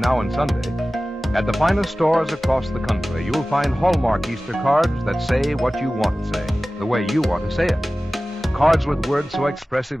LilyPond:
<<
  \new Staff \with { instrumentName = "Marimba" } { \time 4/4 \key bes \minor \tempo 4 = 100 r8 f''16 r8 ees''16 f''16 r8. ees''16 r8. c''16 r16 | c''16 r8 ees''16 r8 f''16 r4. r16 ges''16 r16 | r8 f''16 r8 ees''16 f''16 r8. ees''16 r4 r16 | c''16 r8 ees''16 r8 f''16 r4. r16 ges''16 r16 | }
  \new Staff \with { instrumentName = "Synth stab" } { \time 4/4 \key bes \minor <bes f' c''>8. <bes f' c''>8. <bes f' c''>8 <aes ees' c''>4. <aes ees' c''>16 r16 | <aes f' c''>8. <aes f' c''>8. <aes f' c''>8 <ges ees' des''>4. <ges ees' des''>16 r16 | <bes f' c''>8. <bes f' c''>8. <bes f' c''>8 <aes ees' c''>4. <aes ees' c''>16 r16 | <aes f' c''>8. <aes f' c''>8. <aes f' c''>8 <ges ees' des''>4. <ges ees' des''>16 r16 | }
  \new Staff \with { instrumentName = "Analog synth bass" } { \clef bass \time 4/4 \key bes \minor bes,,8. bes,,8. r8 aes,,8. aes,,16 r4 | f,,8. f,,8. r8 ges,,8. ges,,16 r4 | bes,,8. bes,,8. r8 aes,,8. aes,,16 r4 | f,,8. f,,8. r8 ges,,8. ges,,16 r4 | }
  \new DrumStaff \with { instrumentName = "Drums" } \drummode { \time 4/4 <hh bd>8. bd16 hh4 <hh bd>8 sn16 bd16 <hh ss>8. sn16 | <hh bd>8. bd16 <hh sn>8 sn8 <hh bd>8 bd8 <hh ss sn>4 | <hh bd>8. bd16 hh4 <hh bd>8 sn16 bd16 <hh ss>8. sn16 | <hh bd>8. bd16 <hh sn>8 sn8 <hh bd>8 bd8 <hh ss sn>4 | }
>>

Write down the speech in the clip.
now and Sunday. At the finest stores across the country, you'll find Hallmark Easter cards that say what you want to say, the way you want to say it. Cards with words so expressive